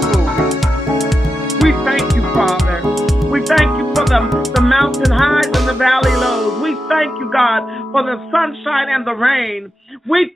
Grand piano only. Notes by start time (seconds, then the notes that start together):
Already playing: A3 C#4 D#4 F#4
0.38 A3 C#4 D#4 F#4
0.87 A3 C#4 D#4 G#5
1.60 G#3 B3 D#4 F#4
2.35 G#3 B3 D#4 F#4
2.83 G#3 B3 D#4 G#4
3.57 B3 C#4 D#4 G#4
4.31 B3 C#4 D#4 G#4
4.80 B3 C#4 D#4 G#4
5.29 B3 C#4 D#4 G#4
5.53 A3 C#4 E4 G#4
6.02 A3 C#4 E4 G#4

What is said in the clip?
glory. We thank you, Father. We thank you for the, the mountain highs and the valley lows. We thank you, God, for the sunshine and the rain. We